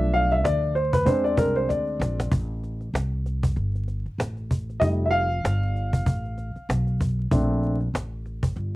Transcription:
Already playing: upright bass B1, upright piano F3 A3 D4 E5
0.13 upright piano F5, cajon slap
0.30 upright piano E5, cajon slap
0.44 upright bass D2, upright piano D5, cajon slap
0.62 cajon slap
0.75 upright piano C5, cajon slap
0.93 upright piano B4, cajon bass
1.05 upright bass E2, upright piano G#3 C4 D4 C5, cajon bass, cajon slap
1.24 upright piano D5, cajon slap
1.37 upright bass C2, upright piano A#4, cajon bass
1.56 upright piano C5, cajon slap
1.69 upright bass D2, upright piano D5, cajon slap
1.87 cajon slap
2.00 upright bass A#1, cajon slap
2.20 cajon slap
2.32 upright bass A1, cajon bass
2.64 cajon slap
2.81 cajon slap
2.94 upright bass C2, cajon slap
3.26 cajon slap
3.43 cajon bass
3.56 upright bass G1, cajon slap
3.75 cajon slap
3.88 cajon slap
4.06 muted upright bass stroke, cajon slap
4.18 upright bass A1, cajon slap
4.37 cajon slap
4.51 cajon bass
4.70 cajon slap
4.80 upright bass F1, upright piano G3 A3 D#4 D#5, cajon bass
5.06 upright piano E5
5.10 upright piano F5, cajon slap
5.31 cajon slap
5.44 upright bass G1, cajon slap
5.76 cajon slap
5.93 cajon bass
6.06 upright bass A1, cajon bass, cajon slap
6.25 cajon slap
6.38 cajon slap
6.56 muted upright bass stroke, cajon slap
6.69 upright bass B1, cajon slap
6.87 cajon slap
7.01 cajon bass
7.19 cajon slap
7.31 upright bass A#1, upright piano A3 C4 D4, cajon bass
7.63 cajon slap
7.81 cajon slap
7.94 upright bass A1, cajon slap
8.26 cajon slap
8.43 cajon bass
8.56 upright bass G1, cajon slap

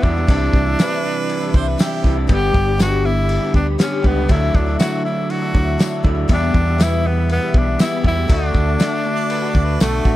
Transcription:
0.02 fingered electric bass E2, clean electric guitar E2 B2, steel-string acoustic guitar E3 G3 B3 E4, tenor saxophone D4, kick
0.15 steel-string acoustic guitar E3 G3 B3 E4
0.27 fingered electric bass C2, steel-string acoustic guitar C3 E3 G3 D4 E4, kick, crash
0.53 fingered electric bass C2, steel-string acoustic guitar E3 G3 D4 E4, kick
0.66 steel-string acoustic guitar G3 D4 E4
0.79 steel-string acoustic guitar C3 E3 G3 D4 E4, harmonica B4, snare, tambourine, crash
1.03 steel-string acoustic guitar E3 G3 D4 E4
1.29 crash
1.41 steel-string acoustic guitar G3 D4 E4
1.53 fingered electric bass C2, steel-string acoustic guitar E3 G3 D4 E4, harmonica C5, kick
1.68 harmonica B4
1.78 steel-string acoustic guitar C3 E3 G3 D4 E4, harmonica G4, snare, tambourine, crash
2.02 fingered electric bass C2, steel-string acoustic guitar E3 G3 D4 E4, kick
2.06 clean electric guitar C3 E3
2.15 steel-string acoustic guitar G3 D4 E4
2.27 fingered electric bass G1, steel-string acoustic guitar G2 D3 G3 B3 D4 G4, tonewheel organ G4 D5 B5, kick, crash
2.32 tenor saxophone G4
2.52 fingered electric bass G1, steel-string acoustic guitar G3 B3 D4 G4, kick
2.65 steel-string acoustic guitar G3 B3 D4 G4
2.77 steel-string acoustic guitar G2 D3 G3 B3 D4 G4, snare, tambourine, crash
2.82 tenor saxophone F#4
3.04 steel-string acoustic guitar G3 B3 D4 G4, tenor saxophone E4
3.29 crash
3.42 steel-string acoustic guitar G3 B3 D4 G4
3.54 fingered electric bass D2, steel-string acoustic guitar G3 B3 D4 G4, tenor saxophone D4, kick
3.78 steel-string acoustic guitar G2 D3 G3 B3 D4 G4, tenor saxophone C#4, snare, tambourine, crash
4.03 fingered electric bass C#2, clean electric guitar D3, steel-string acoustic guitar G3 B3 D4 G4, kick
4.07 clean electric guitar G2, tenor saxophone B3
4.15 steel-string acoustic guitar G3 B3 D4 G4
4.28 fingered electric bass D2, steel-string acoustic guitar D3 F#3 A3 D4 E4, tenor saxophone E4, tonewheel organ F#4 D5 E5, kick, crash
4.54 fingered electric bass D2, steel-string acoustic guitar F#3 A3 D4 E4, tenor saxophone D4, kick
4.66 steel-string acoustic guitar D4 E4
4.70 steel-string acoustic guitar A3
4.79 steel-string acoustic guitar D3 F#3 A3 D4 E4, tenor saxophone F#4, snare, tambourine, crash
5.05 steel-string acoustic guitar F#3 A3 D4 E4, tenor saxophone E4
5.30 tenor saxophone F#4, crash
5.42 steel-string acoustic guitar A3 D4 E4
5.54 fingered electric bass D2, steel-string acoustic guitar F#3 A3 D4 E4, kick
5.78 steel-string acoustic guitar D3 F#3 A3 D4 E4, snare, tambourine, crash
6.03 fingered electric bass D2, steel-string acoustic guitar F#3 A3 D4 E4, kick
6.08 clean electric guitar D3
6.15 steel-string acoustic guitar A3 D4 E4
6.28 steel-string acoustic guitar E2 B2 E3 G3 B3 E4, fingered electric bass E2, tonewheel organ G4 B5, kick, crash
6.33 tenor saxophone D4, clean electric guitar G4
6.53 fingered electric bass E2, steel-string acoustic guitar E3 G3 B3 E4, kick
6.65 steel-string acoustic guitar E3 G3 B3 E4
6.78 steel-string acoustic guitar E2 B2 E3 G3 B3 E4, snare, tambourine, crash
6.83 tenor saxophone E4
7.03 steel-string acoustic guitar E3 G3 B3 E4, tenor saxophone B3
7.29 tenor saxophone B3, crash
7.40 steel-string acoustic guitar E3 G3 B3 E4
7.53 fingered electric bass B1, steel-string acoustic guitar E3 G3 B3 E4, kick
7.58 tenor saxophone D4
7.79 steel-string acoustic guitar E2 B2 E3 G3 B3 E4, tenor saxophone E4, snare, tambourine, crash
8.01 fingered electric bass E2, steel-string acoustic guitar E3 G3 B3 E4, clean electric guitar G4, kick
8.05 clean electric guitar E2 B2 E3, tenor saxophone E4
8.15 steel-string acoustic guitar E3 G3 B3 E4
8.28 fingered electric bass D2, steel-string acoustic guitar D3 A3 D4 F#4, tonewheel organ F#4 D5 A5, kick, crash
8.32 tenor saxophone D4
8.52 fingered electric bass D2, steel-string acoustic guitar D3 A3 D4 F#4, kick
8.65 steel-string acoustic guitar A3 D4 F#4
8.79 steel-string acoustic guitar D3 A3 D4 F#4, snare, tambourine, crash
9.03 steel-string acoustic guitar D3 A3 D4 F#4
9.16 harmonica D5
9.30 harmonica B4, crash
9.42 steel-string acoustic guitar A3 D4 F#4
9.50 steel-string acoustic guitar D3, harmonica D5
9.55 fingered electric bass D2, steel-string acoustic guitar A3 D4 F#4, kick
9.65 harmonica B4
9.80 fingered electric bass B1, steel-string acoustic guitar D3 A3 D4 F#4, tenor saxophone A3, harmonica A4, snare, tambourine, crash
10.05 fingered electric bass A1, steel-string acoustic guitar D3 A3 D4 F#4, kick

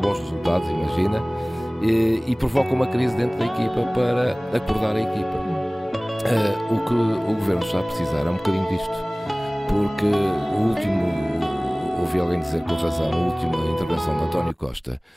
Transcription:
Already playing: grand piano E2 B2, string section E2 E3 B3 F#4 B4
0.03 grand piano E3, clean electric guitar B4
0.45 grand piano F#3, clean electric guitar G#4
0.88 grand piano B2
2.57 string section F#2 F#3 C#4 A4 C#5, grand piano F#2, clean electric guitar F#4
2.99 grand piano C#3
3.41 grand piano A3, clean electric guitar F#4
3.84 grand piano C#4
4.26 grand piano C#3
4.69 clean electric guitar F#4
5.93 grand piano A2, string section A2 E3 E5, clean electric guitar C#5
6.01 clean electric guitar B4
6.09 clean electric guitar C#5
6.34 grand piano E3, clean electric guitar A4
6.77 grand piano C#4
7.18 grand piano E4
7.61 grand piano E3, clean electric guitar B4
8.45 clean electric guitar A4
9.26 string section C#2 C#3 B3 G#4, grand piano C#3, clean electric guitar G#4
9.67 grand piano G#3
10.10 grand piano C#3, clean electric guitar F#4
10.52 grand piano G#3
10.77 clean electric guitar E4
10.95 grand piano C#3
11.42 clean electric guitar F#4
12.65 grand piano E2, string section E2 E3 F#4 B4, clean electric guitar E4
13.08 grand piano B2
13.12 clean electric guitar F#4
13.51 grand piano E3, clean electric guitar B4
13.90 grand piano F#3, clean electric guitar A4
13.97 clean electric guitar G#4
14.35 grand piano B2

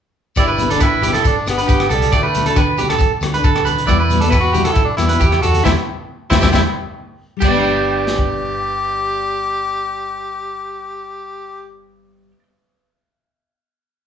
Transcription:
0.36 fingered electric bass G1, nylon-string guitar D4 G4, tenor saxophone E4, clean electric guitar D5, muted nylon-string guitar stroke, kick, cross-stick, closed hi-hat, low agogo, shekere
0.48 clean electric guitar B4
0.58 nylon-string guitar B3 D4 G4, closed hi-hat, low conga, shekere
0.70 tenor saxophone D4, nylon-string guitar D4 G4, clean electric guitar A4, closed hi-hat, high conga
0.80 tenor saxophone E4, clean electric guitar B4, kick, cross-stick, closed hi-hat, low agogo, shekere
1.02 nylon-string guitar B3 D4 G4, clean electric guitar G4, closed hi-hat, high conga, low conga, shekere
1.13 clean electric guitar A4, cross-stick, closed hi-hat, high conga, low agogo
1.24 tenor saxophone D4, kick, closed hi-hat, low conga, shekere
1.46 fingered electric bass G1, nylon-string guitar B3 D4 G4, tenor saxophone B3, cross-stick, closed hi-hat, low agogo, shekere
1.58 nylon-string guitar D4 G4, clean electric guitar B4, closed hi-hat
1.68 fingered electric bass G1, clean electric guitar G4, kick, closed hi-hat, shekere
1.80 cross-stick, high conga, low agogo
1.89 fingered electric bass C2, clean electric guitar A4, closed hi-hat, low conga, shekere
1.94 tenor saxophone G3
2.02 closed hi-hat, high conga
2.12 fingered electric bass D2, nylon-string guitar A3 D4 F#4, tenor saxophone A3, clean electric guitar D5, kick, cross-stick, closed hi-hat, low agogo, shekere
2.23 clean electric guitar B4
2.34 nylon-string guitar A3 D4, closed hi-hat, low conga, shekere
2.39 nylon-string guitar F#4
2.46 nylon-string guitar D4 F#4, clean electric guitar A4, closed hi-hat, high conga
2.56 clean electric guitar B4, kick, cross-stick, closed hi-hat, low agogo, shekere
2.77 nylon-string guitar A3 D4, clean electric guitar G4, closed hi-hat, high conga, low conga, shekere
2.82 nylon-string guitar F#4
2.89 clean electric guitar A4, cross-stick, closed hi-hat, high conga, low agogo
2.98 kick, closed hi-hat, low conga, shekere
3.21 fingered electric bass D2, nylon-string guitar A3 D4, cross-stick, closed hi-hat, low agogo, shekere
3.25 nylon-string guitar F#4
3.34 nylon-string guitar D4, clean electric guitar B4, muted nylon-string guitar stroke, closed hi-hat
3.44 fingered electric bass D2, clean electric guitar A4, kick, closed hi-hat, shekere
3.55 cross-stick, high conga, low agogo
3.65 fingered electric bass D2, clean electric guitar B4, closed hi-hat, low conga, shekere
3.78 closed hi-hat, high conga
3.87 fingered electric bass E2, nylon-string guitar G3 B3 E4 F#4, tenor saxophone E4, clean electric guitar D5, kick, cross-stick, closed hi-hat, low agogo, shekere
4.00 clean electric guitar B4
4.09 nylon-string guitar G3 B3 F#4, closed hi-hat, low conga, shekere
4.20 tenor saxophone D4, nylon-string guitar E4 F#4, clean electric guitar A4, closed hi-hat, high conga
4.25 nylon-string guitar B3
4.30 tenor saxophone E4, clean electric guitar B4, kick, cross-stick, closed hi-hat, low agogo, shekere
4.40 tenor saxophone F#4
4.53 nylon-string guitar G3 E4 F#4, clean electric guitar G4, closed hi-hat, high conga, low conga, shekere
4.64 clean electric guitar A4, cross-stick, closed hi-hat, high conga, low agogo
4.72 tenor saxophone E4, kick, closed hi-hat
4.76 low conga, shekere
4.85 tenor saxophone D4
4.97 fingered electric bass E2, nylon-string guitar G3 B3 E4 F#4, tenor saxophone E4, cross-stick, closed hi-hat, low agogo, shekere
5.09 nylon-string guitar B3 E4 F#4, clean electric guitar B4, closed hi-hat
5.20 fingered electric bass E2, clean electric guitar G4, kick, closed hi-hat, shekere
5.31 tenor saxophone E4, cross-stick, high conga, low agogo
5.41 fingered electric bass E2, tenor saxophone F#4, clean electric guitar A4, closed hi-hat, low conga, shekere
5.54 closed hi-hat, high conga
5.64 nylon-string guitar G3 C4 E4, clean electric guitar E4 G4 C5, tenor saxophone E4, kick, snare, high conga, low agogo, shekere
6.30 fingered electric bass E2, nylon-string guitar G3 C4 E4, tenor saxophone E4, clean electric guitar E4 G4 C5, kick, snare, high conga, low agogo, shekere
6.41 fingered electric bass E2, nylon-string guitar G3 C4 E4, clean electric guitar E4 G4 C5, tenor saxophone E4, kick, snare, high conga, low agogo, shekere
6.52 fingered electric bass E2, nylon-string guitar G3 C4 E4, clean electric guitar E4 G4 C5, tenor saxophone E4, kick, snare, high conga, low agogo, shekere
7.37 nylon-string guitar G3, clean electric guitar G4
7.41 fingered electric bass G1, tenor saxophone G4, clean electric guitar D5, kick, crash, high conga, low agogo, shekere
7.47 nylon-string guitar B3, clean electric guitar D5
7.52 nylon-string guitar D4, clean electric guitar G5
8.07 snare
8.19 kick

